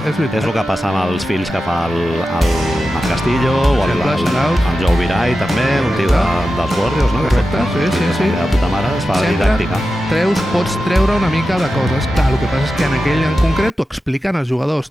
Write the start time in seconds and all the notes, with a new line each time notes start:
Already playing: A2
0.00 E3
0.12 G2 D3 G3
0.42 D3 A3 D4
0.88 G2 D3 G3
1.19 F2 C3
1.35 G2 D3
1.50 C3 G3 C4
1.81 A2 E3 A3
2.12 D3 A3 D4
2.41 C2 C3 E3 G3 C4 E4 G4, kick, crash
2.72 E3 G3 C4 E4 E5
2.87 G3 C4 E4
3.02 A1 C3 E3 G3 C4 E4, snare, crash
3.08 D5
3.18 G3 C4 E4
3.34 E3 G3 C4 E4, muted overdriven electric guitar stroke
3.39 C5
3.48 E2 G3 C4 E4, muted overdriven electric guitar stroke
3.64 kick, crash
3.79 G3 C4 E4
3.94 G2 E3 G3 C4 E4
4.01 C5
4.10 G3 C4 E4, muted overdriven electric guitar stroke
4.25 C3 E3 G3 C4 E4, snare, crash
4.40 E2
4.55 E3 G3 C4 E4, kick
4.70 G3 C4 E4
4.85 F2 C3 F3 A3 C4 F4, kick, crash
4.92 G4
5.17 F3 A3 C4 F4 E5
5.33 F3 A3 C4 F4
5.48 D2 F2 C3 F3 A3 C4 F4, snare, crash
5.62 A3 C4 F4
5.78 F3 A3 C4 F4 D5, muted overdriven electric guitar stroke
5.93 A2 A3 C4 F4, muted overdriven electric guitar stroke
6.09 kick, crash
6.24 F3 A3 C4 F4 C5
6.39 C2 F3 A3 C4 F4 C5
6.54 A3 C4 F4, muted overdriven electric guitar stroke
6.68 F2 C3 F3 A3 C4 F4, snare, crash
6.81 B4
6.86 C2
7.00 F3 A3 C4 F4, kick
7.13 F3 A3 C4 F4
7.30 G2 D3 G3 B3 D4 G4, kick, crash
7.61 D3 G3 B3 D4 D5
7.76 G3 B3 D4 G4
7.91 E2 G2 D3 G3 B3 D4 G4 B4, snare, crash
8.06 G3 B3 D4
8.22 G3 B3 D4 G4 A4, muted overdriven electric guitar stroke
8.36 B2 G3 B3 D4, muted overdriven electric guitar stroke
8.52 kick, crash
8.57 B4
8.68 G3 B3 D4 G4
8.83 D2 D3 G3 B3 D4
8.98 G3 B3 D4, muted overdriven electric guitar stroke
9.12 G2 D3 G3 B3 D4, snare, crash
9.18 G4
9.28 E2
9.43 A2 E3 A3 C4 E4, kick
9.57 A3 C4 E4
9.71 A2 E3 A3 C4 E4, crash
9.78 A4
10.02 E3 A3 C4 E4
10.08 E5
10.19 A3 C4 E4
10.32 G2 A2 E3 A3 C4 E4, snare, crash
10.38 C5
10.48 A3 C4 E4
10.65 E3 A3 C4 C5, muted overdriven electric guitar stroke
10.69 E4
10.80 C3 A3 C4 E4, muted overdriven electric guitar stroke
10.95 kick, crash
11.10 A3 C4 E4
11.25 E2 E3 A3 C4 E4
11.39 A3 C4 E4, muted overdriven electric guitar stroke
11.55 A2 E3 A3 C4 E4, snare
11.72 G2, high tom
11.86 E3 A3 C4 E4, mid tom
12.00 A3 C4 E4, floor tom
12.14 C2 C3 E3 G3 C4 E4 G4, kick, crash
12.46 E3 G3 C4 E4 E5
12.62 G3 C4 E4
12.76 A1 C3 E3 G3 C4 E4 D5, snare, crash
12.92 G3 C4 E4
13.07 E3 G3 C4 E4 C5, muted overdriven electric guitar stroke
13.23 E2 G3 C4 E4, muted overdriven electric guitar stroke
13.38 kick, crash
13.55 G3 C4 E4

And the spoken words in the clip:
És veritat. És el que passa amb els fils que fa el, el Marc Castillo o el, exemple, el, shoutouts. el Joe Viray, també, un tio de, Correcte. dels Warriors, no? Correcte, que fot sí, uns sí, sí. també de puta mare, es fa Sempre didàctica. treus, pots treure una mica de coses. Clar, el que passa és que en aquell en concret t'ho expliquen els jugadors.